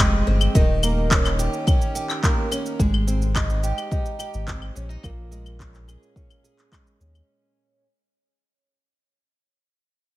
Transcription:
Already playing: F1 F2 C4 G4
0.00 G#3
0.27 G1 C4
0.41 claves, shaker
0.55 D#1 D#3, kick, shaker
0.83 A#3, claves, shaker
1.11 C#4, kick, clap, shaker
1.25 clap, claves, shaker
1.39 G4, shaker
1.53 shaker
1.67 C#4, kick, claves, shaker
1.81 shaker
1.95 G4, shaker
2.10 clap, claves, shaker
2.23 A#3, kick, clap, shaker
2.51 C#4, claves, shaker
2.66 shaker
2.79 G#1 G#3, kick, shaker
2.94 claves
3.07 C4, shaker
3.22 shaker
3.35 D#4, kick, clap, claves, shaker
3.50 shaker
3.63 G4, shaker
3.78 claves, shaker
3.91 D#4, kick, shaker
4.06 shaker
4.19 G4, claves, shaker
4.34 G#1, shaker
4.47 C4, kick, clap, shaker
4.62 claves
4.75 A#1 C#4, shaker
4.89 D#4, shaker
5.03 A#1 A#2, kick, claves, shaker
5.31 G#3, shaker
5.46 claves, shaker
5.60 C#4, kick, clap, shaker
5.74 clap, shaker
5.88 G#4, claves, shaker
6.03 shaker
6.16 C#4, kick, shaker
6.30 claves, shaker
6.44 G#4, shaker
6.59 clap, shaker
6.72 G#3, kick, clap, claves, shaker
6.87 shaker
7.00 D#2 C#4, shaker
7.15 claves, shaker

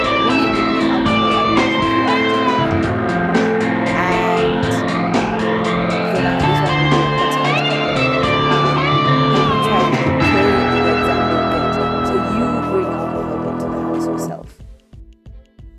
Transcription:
Already playing: A2 E3 A3 C4
0.03 A2 E4, closed hi-hat
0.07 D5
0.29 A3 E5, closed hi-hat
0.42 A2
0.53 C4, closed hi-hat
0.79 A1 E4, closed hi-hat
1.04 A1 A2 D5, kick, closed hi-hat
1.31 A3, closed hi-hat
1.45 A1
1.56 C4 C5, snare, closed hi-hat
1.82 A2 E4, kick, closed hi-hat
2.07 A3 C5, closed hi-hat
2.21 A2
2.33 C4, closed hi-hat
2.47 B4, snare
2.58 A1 E4, mid tom
2.71 floor tom
2.83 A1 A2 F4 A4, kick, closed hi-hat
2.87 C5 F5
3.08 F3, closed hi-hat
3.23 A1
3.34 A3, snare, closed hi-hat
3.61 A2 C4, closed hi-hat
3.86 F3, closed hi-hat
3.99 A2
4.12 A3, closed hi-hat
4.37 D2 C4, closed hi-hat
4.63 A1 A2, kick, closed hi-hat
4.88 F3, closed hi-hat
5.01 A1
5.14 A3, snare, closed hi-hat
5.39 A2 C4, closed hi-hat
5.64 F3, closed hi-hat
5.77 A2
5.90 A3, closed hi-hat
6.15 C2 C4, closed hi-hat
6.40 D2 D3 D5, kick, closed hi-hat
6.44 A4
6.66 D3 C5, closed hi-hat
6.79 D2
6.91 A3, snare, closed hi-hat
7.18 D3 C4, closed hi-hat
7.44 D3 F5, snare, closed hi-hat
7.56 D3
7.69 A3, closed hi-hat
7.95 C3 C4 E5, closed hi-hat
8.23 D2 D3 D5 E5, kick, closed hi-hat
8.49 D3, snare
8.64 D2, snare
8.77 A3 D5
8.91 mid tom
9.05 D3 C4, mid tom
9.34 D3, snare
9.48 D3, kick
9.54 C5
9.64 A3
9.78 snare
9.91 C3 C4, snare
10.07 floor tom
10.20 E1 E3 B3 E4 G#4 B4 D5 E5, kick, floor tom, china
10.25 D4 G#4

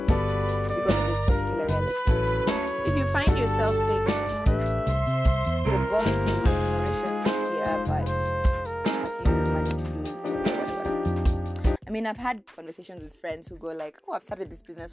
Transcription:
Already playing: G3 C#4 E4 A4
0.08 G1 G3 B3 F#4 A4 B4 D5 B5, kick, closed hi-hat
0.28 closed hi-hat
0.49 closed hi-hat
0.69 D5, closed hi-hat
0.88 G1 A#3 D4 F4 A#4 A#5, snare, closed hi-hat
1.07 closed hi-hat
1.27 G3 D4 F4 A#4, kick, open hi-hat
1.47 closed hi-hat
1.68 F#1 B4 B5, closed hi-hat
1.88 muted fingered electric bass stroke, closed hi-hat
2.06 A1 F#3 C#4 E4 A4, kick, closed hi-hat
2.27 closed hi-hat
2.47 A3 C#4 E4 A4 C#5, snare, closed hi-hat
2.67 closed hi-hat
2.87 F#1, closed hi-hat
3.07 closed hi-hat
3.27 G1 G3 D4 F#4 A4 A5, kick, closed hi-hat
3.46 closed hi-hat
3.67 closed hi-hat
3.87 closed hi-hat
4.06 G3 D4 F#4 A4 D5, snare, closed hi-hat
4.26 snare, closed hi-hat
4.45 A1 A3 D4 G4 B4 E5, kick, closed hi-hat
4.66 closed hi-hat
4.87 C2 C5 C6, closed hi-hat
5.06 C3, closed hi-hat
5.24 C2, kick, closed hi-hat
5.45 E2, closed hi-hat
5.65 C2 G3 C4 E4 A#4
6.05 G1 A#3 E4 G4 C5, snare
6.26 snare
6.44 F1 G#3 D#4 F4 G#4 C5, kick, crash
6.65 closed hi-hat
6.86 closed hi-hat
7.05 G#3 D#4 F4 G#4, closed hi-hat
7.24 G#3 C4 D#4 G#4 C5, snare, closed hi-hat
7.44 closed hi-hat
7.64 G#3 D#4 F4 C5, muted fingered electric bass stroke, closed hi-hat
7.85 F1, closed hi-hat
8.01 B4
8.06 C5, closed hi-hat
8.25 closed hi-hat
8.44 kick, closed hi-hat
8.65 A#4, closed hi-hat
8.85 G#3 C4 D#4 G#4, snare, closed hi-hat
9.05 closed hi-hat
9.25 D#2 F3 D4 D#4 G4 A#4, kick, closed hi-hat
9.45 closed hi-hat
9.65 closed hi-hat
9.85 closed hi-hat
10.05 G4, closed hi-hat
10.24 F3 D4 D#4 G4, closed hi-hat
10.44 F3 A#3 D4 G4, snare, closed hi-hat
10.65 snare, closed hi-hat
10.84 F3 D4 D#4 G4, muted fingered electric bass stroke, closed hi-hat
11.05 F2, closed hi-hat
11.25 kick, closed hi-hat
11.45 closed hi-hat
11.64 F3 D4 D#4 G4, kick, closed hi-hat

